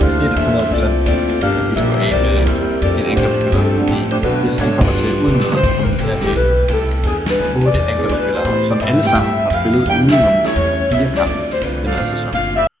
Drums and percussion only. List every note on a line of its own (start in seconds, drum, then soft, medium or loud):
0.01 kick soft
0.01 ride medium
0.36 kick soft
0.36 hi-hat pedal medium
0.36 ride medium
0.59 ride medium
0.71 kick soft
1.06 kick soft
1.06 hi-hat pedal medium
1.06 ride medium
1.29 ride medium
1.41 kick soft
1.41 ride medium
1.76 kick soft
1.76 hi-hat pedal medium
1.76 ride medium
2.00 snare soft
2.00 ride soft
2.11 kick soft
2.11 ride medium
2.34 snare soft
2.47 kick soft
2.47 hi-hat pedal medium
2.47 ride medium
2.82 kick soft
2.82 ride medium
3.17 kick soft
3.17 hi-hat pedal medium
3.17 ride medium
3.41 ride soft
3.52 kick soft
3.52 ride medium
3.87 kick soft
3.87 hi-hat pedal medium
3.87 ride medium
4.11 ride medium
4.23 kick soft
4.23 ride medium
4.58 kick soft
4.58 hi-hat pedal medium
4.58 ride medium
4.81 kick medium
4.81 crash medium
5.28 hi-hat pedal medium
5.40 snare medium
5.52 mid tom medium
5.63 kick medium
5.63 crash medium
5.86 kick medium
5.99 kick soft
5.99 hi-hat pedal medium
5.99 ride medium
6.21 snare medium
6.21 ride soft
6.33 kick soft
6.33 ride medium
6.68 kick soft
6.68 hi-hat pedal medium
6.68 ride medium
6.91 ride soft
7.03 kick soft
7.03 ride medium
7.26 snare medium
7.26 ride medium
7.39 hi-hat pedal soft
7.61 ride soft
7.74 kick soft
7.74 ride medium
8.09 kick soft
8.09 hi-hat pedal medium
8.09 ride medium
8.45 kick soft
8.45 ride medium
8.80 kick soft
8.80 hi-hat pedal soft
8.80 ride medium
9.03 snare soft
9.03 ride soft
9.15 kick soft
9.15 ride medium
9.50 kick soft
9.50 hi-hat pedal medium
9.50 ride medium
9.73 ride soft
9.86 kick soft
9.86 ride medium
10.08 snare medium
10.08 ride medium
10.21 hi-hat pedal medium
10.44 snare medium
10.44 ride soft
10.56 kick soft
10.56 ride medium
10.91 kick soft
10.91 hi-hat pedal medium
10.91 ride medium
11.14 snare medium
11.26 kick soft
11.26 ride medium
11.50 snare soft
11.62 kick soft
11.62 hi-hat pedal medium
11.62 ride medium
11.97 kick soft
11.97 ride medium
12.33 kick soft
12.33 hi-hat pedal soft
12.33 ride medium